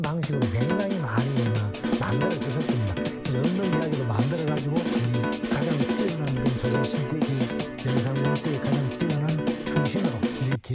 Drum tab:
HH |x---x---x---x---x-------o---x---|x---x---x---x---x---x---x---x---|x---x---x---x---x-------o---x---|x---x-xxx---x---x---x-x-x-x-x-x-|
SD |--------o-o-o-----o-----o-o-o---|------o-o---------o---o-o-o-----|--------o-o-o-----o-----o-o-----|----o-ooo---------o-o-o-o-o-o-o-|
BD |o---o---------o---------------o-|o---------o---o---------------o-|o---o---------o---------------o-|o---------o---o-----------------|

HH |x---x---x---x---x-------o---x---|x---x---x---x---x---x---x---x---|x---x---x---x---x---x---o---x---|
SD |--------o-o-o-----o-----o-o-o---|------o-o---------o---o-o-o-----|--------o-o-------o-o---o-o-----|
BD |o---o---------o---------------o-|o---------o---o---------------o-|o---o---------o---------------o-|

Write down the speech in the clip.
방식으로 굉장히 많이 막 만들어졌을 겁니다. 진짜 없는 이야기도 만들어 가지고 이 가장 뛰어난 그런 조선 시대 그 연산군 때의 가장 뛰어난 충신으로 이렇게